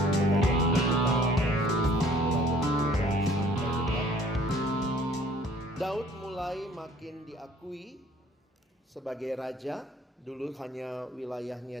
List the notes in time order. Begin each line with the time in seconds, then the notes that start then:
Already playing: G1 G2 B3 G#4
0.12 closed hi-hat, high conga
0.42 E1 E2, kick, closed hi-hat
0.59 closed hi-hat, high conga
0.73 B1 B2, snare, closed hi-hat
0.90 closed hi-hat, high conga
1.06 snare, closed hi-hat, low conga
1.22 closed hi-hat
1.37 A1 A2, kick, closed hi-hat
1.69 closed hi-hat
1.84 kick, closed hi-hat, low conga
1.99 E1 E2, snare, closed hi-hat
2.31 closed hi-hat, high conga, low conga
2.47 closed hi-hat
2.62 D2 D3, closed hi-hat, high conga
2.79 closed hi-hat
2.94 G1 G2, kick, closed hi-hat
3.09 closed hi-hat, high conga
3.26 snare, closed hi-hat
3.41 closed hi-hat, high conga
3.56 E1 E2, closed hi-hat, low conga
3.73 closed hi-hat
3.86 A1 A2 A3 A4, kick, crash
4.19 closed hi-hat
4.35 kick, low conga
4.49 C2 C3, snare, closed hi-hat
4.67 closed hi-hat
4.82 closed hi-hat, high conga, low conga
4.98 closed hi-hat
5.13 closed hi-hat, high conga
5.44 A1 A2, kick, closed hi-hat
5.60 closed hi-hat, high conga
5.76 E2 E3, snare, closed hi-hat
5.92 closed hi-hat, high conga
6.08 snare, closed hi-hat, low conga
6.23 closed hi-hat
6.39 D2 D3 B3, kick, snare
6.70 snare, high conga
6.86 snare, low conga
7.00 A1 A2, high tom
7.31 D#2 D#3, high tom, high conga, low conga
7.49 mid tom
7.64 mid tom, high conga
7.96 mid tom
8.11 mid tom, high conga
8.25 C2 C3, mid tom, high conga
8.43 high conga
8.57 A1 A2, floor tom, low conga
8.73 floor tom, low conga